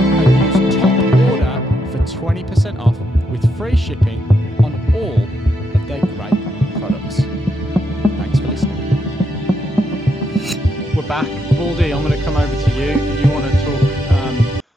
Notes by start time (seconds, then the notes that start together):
Already playing: C2 G3 C4 E4 A4
0.26 C3
0.55 G3
0.84 G3
1.12 C3
1.41 E2 B3 E4 A4
1.70 B2
1.99 E2
2.28 A2
2.57 A2
2.86 B2
3.14 E2
3.43 B2
3.72 E2
4.01 A2
4.30 A2
4.59 B2
4.88 E2
5.17 B2
5.45 E2
5.74 A2
6.03 D2 G3 D4
6.32 A3
6.61 D3
6.89 A3
7.18 D3
7.47 G3
7.76 G3
8.05 A3
8.33 D3 G4
8.62 A3
8.91 D3
9.20 G3
9.49 G3
9.78 A3
10.07 D3
10.35 A3
10.64 G1 G2 D4 B4
10.93 B2
11.22 D4
11.51 D3
11.80 G2
12.09 D3
12.37 G2
12.66 B2
12.95 D4
13.24 D3
13.53 G2
13.82 D3
14.10 G2
14.39 B2